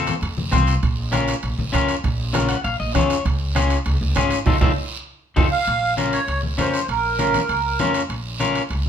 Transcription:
0.00 0.11 F2 loud
0.00 0.13 C4 medium
0.00 0.13 F4 medium
0.00 0.14 A4 medium
0.07 low conga medium
0.07 high timbale medium
0.07 short guiro medium
0.21 0.34 F2 loud
0.21 high timbale medium
0.21 long guiro medium
0.37 0.50 F2 medium
0.37 high conga medium
0.51 0.77 C2 loud
0.51 0.73 C4 medium
0.51 0.73 F4 medium
0.51 0.74 C5 medium
0.51 bombo low medium
0.51 bombo rim medium
0.51 high conga medium
0.51 low conga medium
0.51 high timbale medium
0.51 short guiro medium
0.67 high timbale medium
0.67 short guiro medium
0.83 1.31 A#1 loud
0.83 bombo low medium
0.83 high timbale medium
0.83 long guiro medium
1.12 1.34 C#4 medium
1.12 1.34 F4 medium
1.12 1.34 A#4 medium
1.12 bombo rim medium
1.12 high conga medium
1.12 high timbale medium
1.12 short guiro medium
1.28 high timbale medium
1.28 short guiro medium
1.43 1.56 A#1 loud
1.43 high timbale medium
1.43 long guiro medium
1.58 1.71 A#1 medium
1.58 high conga medium
1.72 1.98 F2 medium
1.72 1.94 C#4 medium
1.72 1.95 F4 medium
1.72 1.95 A#4 medium
1.72 bombo low medium
1.72 bombo rim medium
1.72 high conga medium
1.72 high timbale medium
1.72 short guiro medium
1.88 high timbale medium
1.88 short guiro medium
2.04 2.53 A#1 loud
2.04 bombo low medium
2.04 high timbale medium
2.04 long guiro medium
2.33 2.55 C#4 medium
2.33 2.55 F4 medium
2.33 2.55 A#4 medium
2.33 bombo rim medium
2.33 high conga medium
2.33 high timbale medium
2.33 short guiro medium
2.48 2.63 F#5 medium
2.48 high timbale medium
2.48 short guiro medium
2.64 2.77 A#1 loud
2.64 2.79 F5 medium
2.64 high timbale medium
2.64 long guiro medium
2.80 2.92 A#1 medium
2.80 2.94 D#5 medium
2.95 3.19 F2 medium
2.95 3.16 C#4 medium
2.95 3.16 F4 medium
2.95 3.17 G#4 medium
2.95 3.23 C#5 medium
2.95 bombo low medium
2.95 bombo rim medium
2.95 high conga medium
2.95 low conga medium
2.95 high timbale medium
2.95 short guiro medium
3.10 high timbale medium
3.10 short guiro medium
3.25 3.74 C#2 loud
3.25 bombo low medium
3.25 high timbale medium
3.25 long guiro medium
3.55 3.77 C#4 medium
3.55 3.77 F4 medium
3.55 3.77 G#4 medium
3.55 bombo rim medium
3.55 high conga medium
3.55 high timbale medium
3.55 short guiro medium
3.70 high timbale medium
3.70 short guiro medium
3.85 3.98 C#2 loud
3.85 high timbale medium
3.85 long guiro medium
4.01 4.13 C#2 medium
4.15 4.40 G#1 medium
4.15 4.37 C#4 medium
4.15 4.38 F4 medium
4.15 4.38 G#4 medium
4.15 bombo low medium
4.15 bombo rim medium
4.15 high conga medium
4.15 high timbale medium
4.15 low timbale medium
4.15 short guiro medium
4.31 high timbale medium
4.31 short guiro medium
4.46 4.58 F2 medium
4.46 4.56 D#4 medium
4.46 4.56 F4 medium
4.46 4.56 A4 medium
4.46 bombo low loud
4.46 high conga medium
4.46 high timbale medium
4.46 long guiro loud
4.61 4.73 F2 medium
4.61 4.71 D#4 loud
4.61 4.71 F4 medium
4.61 4.71 A4 loud
4.61 bombo low medium
4.61 high conga medium
4.61 high timbale loud
4.61 long guiro medium
5.36 5.49 F2 medium
5.36 5.46 D#4 medium
5.36 5.46 F4 medium
5.36 5.47 A4 medium
5.36 bombo low medium
5.36 high conga loud
5.36 high timbale loud
5.36 long guiro medium
5.52 5.95 F5 loud
5.67 6.16 A#1 medium
5.67 high timbale medium
5.67 long guiro medium
5.97 6.19 C#4 medium
5.97 6.19 F4 medium
5.97 6.19 A#4 medium
5.97 high conga medium
5.97 high timbale medium
5.97 short guiro medium
6.13 6.41 C#5 medium
6.13 high timbale medium
6.13 short guiro medium
6.28 6.52 C#2 medium
6.28 high timbale medium
6.28 long guiro medium
6.43 high conga medium
6.58 6.83 F2 medium
6.58 6.79 C#4 medium
6.58 6.80 F4 medium
6.58 6.80 A#4 medium
6.58 6.87 C5 medium
6.58 high conga medium
6.58 high timbale medium
6.58 low timbale medium
6.58 short guiro medium
6.74 high timbale medium
6.74 short guiro medium
6.88 7.37 A#1 medium
6.88 7.91 A#4 medium
6.88 high timbale medium
6.88 long guiro medium
7.19 7.40 C#4 medium
7.19 7.40 F4 medium
7.19 7.41 A#4 medium
7.19 high conga medium
7.19 high timbale medium
7.19 short guiro medium
7.34 low conga medium
7.34 high timbale medium
7.34 short guiro medium
7.49 7.73 C#2 medium
7.49 high timbale medium
7.49 long guiro medium
7.79 8.04 F2 medium
7.79 8.01 C#4 medium
7.79 8.01 F4 medium
7.79 8.01 A#4 medium
7.79 high conga medium
7.79 low conga medium
7.79 high timbale medium
7.79 short guiro medium
7.94 high timbale medium
7.94 short guiro medium
8.09 8.58 A#1 loud
8.09 high timbale medium
8.09 long guiro medium
8.40 8.61 C#4 medium
8.40 8.62 F4 medium
8.40 8.62 A#4 medium
8.40 high conga medium
8.40 high timbale medium
8.40 short guiro medium
8.55 high timbale medium
8.55 short guiro medium
8.69 8.89 C#2 medium
8.69 high timbale medium
8.69 long guiro medium

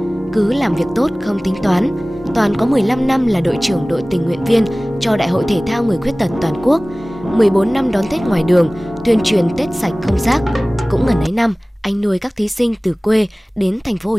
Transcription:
0.00 0.67 D#3 medium
0.00 2.55 D#3 medium
0.00 0.70 F#3 medium
0.00 2.54 F#3 medium
0.00 0.72 C#4 medium
0.00 2.55 C#4 medium
0.00 0.75 F4 medium
0.00 6.29 F4 medium
0.00 0.67 A#4 medium
0.67 1.59 D#3 medium
0.67 1.61 F#3 medium
0.67 2.56 C5 medium
0.72 1.63 C#4 medium
0.72 1.65 F4 medium
1.60 2.21 D#3 medium
1.60 2.22 F#3 medium
1.65 2.24 C#4 medium
1.65 2.25 F4 medium
2.24 2.31 D#3 medium
2.24 2.32 F#3 medium
2.24 2.33 C#4 medium
2.24 2.34 F4 medium
2.33 2.55 D#3 medium
2.33 2.56 F#3 medium
2.33 2.56 C#4 medium
2.37 2.57 F4 medium
2.54 3.46 C#3 medium
2.54 3.49 A#3 medium
2.58 6.30 C#3 medium
2.58 6.30 G#3 medium
2.58 6.30 C4 medium
2.58 3.51 C4 medium
2.58 3.52 G#4 medium
2.58 6.30 A#4 medium
3.47 4.40 C#3 medium
3.47 4.43 A#3 medium
3.53 4.44 C4 medium
3.53 4.46 G#4 medium
4.41 5.34 C#3 medium
4.41 5.36 A#3 medium
4.47 5.38 C4 medium
4.47 5.39 G#4 medium
5.35 6.29 C#3 medium
5.35 6.30 A#3 medium
5.41 6.32 C4 medium
5.41 6.33 G#4 medium
6.29 7.22 F3 medium
6.29 7.24 A3 medium
6.33 10.04 D#3 medium
6.33 7.25 C#4 medium
6.33 10.05 C#4 medium
6.33 7.26 D#4 medium
6.33 10.05 A4 medium
6.33 10.05 F5 medium
6.37 7.27 F#4 medium
7.23 8.15 F3 medium
7.23 8.17 A3 medium
7.23 8.19 C#4 medium
7.29 8.20 D#4 medium
7.29 8.21 F#4 medium
8.17 9.09 F3 medium
8.17 9.11 A3 medium
8.21 9.13 C#4 medium
8.21 9.14 D#4 medium
8.21 9.15 F#4 medium
9.11 10.04 F3 medium
9.11 10.05 A3 medium
9.15 10.06 C#4 medium
9.15 10.07 D#4 medium
9.19 10.08 F#4 medium
10.04 11.27 A#1 medium
10.04 10.96 C#3 medium
10.04 11.27 C#3 medium
10.04 11.27 G#3 medium
10.04 10.99 A#3 medium
10.04 11.27 C4 medium
10.04 11.27 F4 medium
10.04 11.27 A#4 medium
10.04 kick loud
10.10 11.01 C4 medium
10.10 11.02 G#4 medium
10.23 closed hi-hat soft
10.32 closed hi-hat medium
10.47 cross-stick medium
10.55 cross-stick loud
10.79 cross-stick medium
10.79 closed hi-hat medium
10.98 11.27 C#3 medium
10.98 11.27 A#3 medium
11.03 11.27 C4 medium
11.03 11.27 G#4 loud

